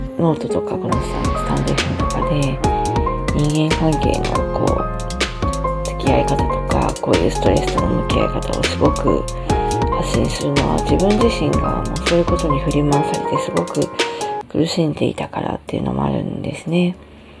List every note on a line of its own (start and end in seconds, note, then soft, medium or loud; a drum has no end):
0.00 0.25 C4 medium
0.00 0.24 C5 medium
0.28 0.45 A#3 medium
0.28 0.45 A#4 medium
0.49 0.67 G#3 medium
0.49 0.66 G#4 medium
0.71 0.89 F#3 medium
0.71 0.88 F#4 medium
0.89 1.23 F1 loud
0.89 2.59 F3 medium
0.89 2.60 F4 medium
0.89 1.22 C6 loud
0.89 kick loud
0.89 closed hi-hat medium
0.89 downlifter medium
0.93 2.61 G#4 medium
0.93 1.23 C5 medium
0.93 2.62 C5 medium
1.25 1.80 F1 loud
1.25 1.34 C#5 medium
1.25 1.33 C#6 medium
1.25 kick loud
1.25 closed hi-hat medium
1.35 1.96 D#5 medium
1.35 1.95 D#6 medium
1.57 closed hi-hat soft
1.68 closed hi-hat medium
1.78 1.99 F2 loud
1.78 snare loud
1.78 clap medium
1.78 closed hi-hat medium
2.00 2.33 F1 loud
2.00 2.17 C#5 medium
2.00 2.16 C#6 medium
2.00 kick medium
2.10 closed hi-hat medium
2.22 2.62 C5 medium
2.22 2.62 C6 medium
2.32 2.49 D#1 loud
2.42 closed hi-hat medium
2.48 2.63 F1 medium
2.60 2.87 D#1 loud
2.60 4.30 D#3 medium
2.60 4.31 D#4 medium
2.60 2.94 G#5 loud
2.60 kick loud
2.60 closed hi-hat medium
2.65 4.32 F#4 medium
2.65 2.95 G#4 medium
2.65 4.33 A#4 medium
2.85 2.96 A#2 loud
2.85 closed hi-hat medium
2.96 3.19 D#1 loud
2.96 3.05 A#4 medium
2.96 3.04 A#5 medium
2.96 kick loud
3.06 3.67 C5 medium
3.06 3.67 C6 medium
3.18 3.28 F#1 loud
3.28 3.49 D#1 loud
3.28 kick loud
3.28 cross-stick loud
3.28 closed hi-hat medium
3.39 closed hi-hat soft
3.44 closed hi-hat medium
3.50 closed hi-hat medium
3.55 closed hi-hat medium
3.71 3.94 D#1 loud
3.71 3.88 A#4 medium
3.71 3.88 A#5 medium
3.71 kick medium
3.71 snare loud
3.71 clap medium
3.92 4.03 F1 loud
3.92 4.10 G#4 medium
3.92 4.09 G#5 medium
3.92 closed hi-hat medium
4.03 4.34 D#1 loud
4.03 kick medium
4.14 4.31 F#4 medium
4.14 4.31 F#5 medium
4.14 closed hi-hat medium
4.25 snare medium
4.32 4.58 F1 loud
4.32 6.01 F3 medium
4.32 6.03 F4 medium
4.32 4.65 C6 loud
4.32 kick loud
4.32 closed hi-hat medium
4.36 6.04 G#4 medium
4.36 4.66 C5 medium
4.36 6.05 C5 medium
4.57 4.67 C3 loud
4.67 5.12 D#1 loud
4.67 4.76 C#5 medium
4.67 4.76 C#6 medium
4.67 kick loud
4.67 closed hi-hat medium
4.78 5.39 D#5 medium
4.78 5.39 D#6 medium
5.00 closed hi-hat soft
5.10 5.28 C2 loud
5.10 closed hi-hat medium
5.21 snare loud
5.21 clap medium
5.21 closed hi-hat medium
5.26 5.42 D#1 loud
5.42 6.04 G#1 loud
5.42 5.60 C#5 medium
5.42 5.59 C#6 medium
5.42 kick medium
5.53 closed hi-hat medium
5.64 6.05 C5 medium
5.64 6.04 C6 medium
5.85 closed hi-hat medium
6.03 6.38 F#1 loud
6.03 7.73 F#3 medium
6.03 7.74 C#4 medium
6.03 6.37 G#5 loud
6.03 kick loud
6.03 closed hi-hat medium
6.08 7.75 D#4 medium
6.08 6.37 G#4 medium
6.08 7.76 A#4 medium
6.28 closed hi-hat medium
6.39 6.70 F#1 loud
6.39 6.48 A#4 medium
6.39 6.47 A#5 medium
6.39 kick loud
6.49 7.10 C5 medium
6.49 7.10 C6 medium
6.71 6.92 F#1 loud
6.71 kick medium
6.71 cross-stick loud
6.71 closed hi-hat medium
6.82 closed hi-hat soft
6.89 closed hi-hat medium
6.96 closed hi-hat medium
7.14 7.45 F#1 loud
7.14 7.31 A#4 medium
7.14 7.30 A#5 medium
7.14 kick medium
7.14 snare loud
7.14 clap medium
7.35 7.52 G#4 medium
7.35 7.52 G#5 medium
7.35 closed hi-hat medium
7.46 7.77 F#1 loud
7.46 kick loud
7.57 7.74 F#4 medium
7.57 7.74 F#5 medium
7.57 closed hi-hat medium
7.67 snare medium
7.74 8.09 F1 loud
7.74 9.44 F3 medium
7.74 9.45 F4 medium
7.74 8.08 C6 loud
7.74 kick loud
7.74 closed hi-hat medium
7.78 9.47 G#4 medium
7.78 8.09 C5 medium
7.78 9.48 C5 medium
8.10 8.65 F1 loud
8.10 8.19 C#5 medium
8.10 8.19 C#6 loud
8.10 kick loud
8.10 closed hi-hat medium
8.20 8.81 D#5 medium
8.20 8.81 D#6 medium
8.42 closed hi-hat soft
8.53 closed hi-hat medium
8.64 8.84 F2 loud
8.64 snare loud
8.64 clap medium
8.64 closed hi-hat medium
8.85 9.19 F1 loud
8.85 9.03 C#5 medium
8.85 9.02 C#6 medium
8.85 kick medium
8.96 closed hi-hat medium
9.07 9.48 C5 medium
9.07 9.47 C6 medium
9.18 9.35 D#1 loud
9.28 closed hi-hat medium
9.34 9.49 F1 loud
9.46 9.73 D#1 loud
9.46 11.16 D#3 medium
9.46 11.17 D#4 medium
9.46 9.80 G#5 loud
9.46 kick loud
9.46 closed hi-hat medium
9.50 11.18 F#4 medium
9.50 9.80 G#4 medium
9.50 11.19 A#4 medium
9.71 9.81 A#2 loud
9.71 closed hi-hat medium
9.81 10.05 D#1 loud
9.81 9.90 A#4 medium
9.81 9.90 A#5 medium
9.81 kick loud
9.92 10.53 C5 medium
9.92 10.53 C6 medium
10.03 10.13 F#1 loud
10.14 10.35 D#1 loud
10.14 kick medium
10.14 cross-stick loud
10.14 closed hi-hat medium
10.25 closed hi-hat soft
10.30 closed hi-hat medium
10.35 closed hi-hat medium
10.41 closed hi-hat medium
10.57 10.80 D#1 loud
10.57 10.74 A#4 medium
10.57 10.74 A#5 medium
10.57 kick medium
10.57 snare loud
10.57 clap medium
10.78 10.88 F1 loud
10.78 10.95 G#4 medium
10.78 10.95 G#5 medium
10.78 closed hi-hat medium
10.89 11.20 D#1 loud
10.89 kick medium
11.00 11.17 F#4 medium
11.00 11.17 F#5 medium
11.00 closed hi-hat medium
11.10 snare medium
11.17 11.44 F1 loud
11.17 12.87 F3 medium
11.17 12.88 F4 medium
11.17 11.51 C6 loud
11.17 kick loud
11.17 closed hi-hat medium
11.22 12.89 G#4 medium
11.22 11.52 C5 medium
11.22 12.91 C5 medium
11.42 11.53 C3 loud
11.53 11.98 D#1 loud
11.53 11.62 C#5 medium
11.53 11.62 C#6 medium
11.53 kick loud
11.53 closed hi-hat medium
11.64 12.25 D#5 medium
11.64 12.24 D#6 medium
11.85 closed hi-hat soft
11.96 12.14 C2 loud
11.96 closed hi-hat medium
12.07 snare loud
12.07 clap medium
12.07 closed hi-hat medium
12.12 12.27 D#1 loud
12.28 12.90 G#1 loud
12.28 12.46 C#5 medium
12.28 12.45 C#6 medium
12.28 kick medium
12.39 closed hi-hat medium
12.50 12.90 C5 medium
12.50 12.90 C6 medium
12.71 closed hi-hat medium
12.89 14.41 F#3 medium
12.89 14.41 C#4 medium
12.89 13.23 G#5 loud
12.89 closed hi-hat medium
12.93 14.41 D#4 medium
12.93 13.23 G#4 medium
12.93 14.41 A#4 medium
13.14 closed hi-hat medium
13.25 13.34 A#4 medium
13.25 13.33 A#5 medium
13.35 13.96 C5 medium
13.35 13.96 C6 medium
13.57 cross-stick medium
13.57 closed hi-hat medium
13.68 closed hi-hat soft
13.75 closed hi-hat medium
13.82 closed hi-hat medium
13.99 14.17 A#4 medium
13.99 14.16 A#5 medium
13.99 snare loud
13.99 clap medium
14.21 14.38 G#4 medium
14.21 14.38 G#5 medium
14.21 closed hi-hat medium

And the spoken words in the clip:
うノートとかこのス タンド FM とかで 人間関係のこう付き合い方とかこういうストレスとの向き合い方をすごく発信するのは自分自身がもうそういうことに振り回されてすごく苦しんでいたからっていうのもあるんですね。